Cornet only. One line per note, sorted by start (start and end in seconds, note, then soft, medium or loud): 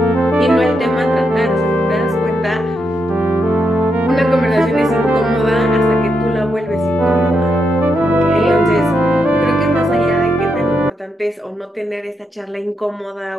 0.00 0.76 A4 medium
0.79 1.44 G4 medium
1.46 2.13 C5 medium
2.12 2.46 A4 medium
2.44 2.78 G4 medium
2.76 4.09 F4 medium
4.07 4.73 A4 medium
4.74 5.37 G4 medium
5.38 6.38 F4 medium
6.68 7.29 A4 medium
7.33 7.95 A4 medium
7.96 9.22 B4 medium
9.24 9.88 C5 medium
9.89 10.52 D5 medium
10.53 10.90 B4 medium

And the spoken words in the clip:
y no el tema a tratar. O sea, si te das cuenta, una conversación es incómoda hasta que tú la vuelves incómoda. Ok. Entonces, creo que más allá de qué tan importante es o no tener esta charla incómoda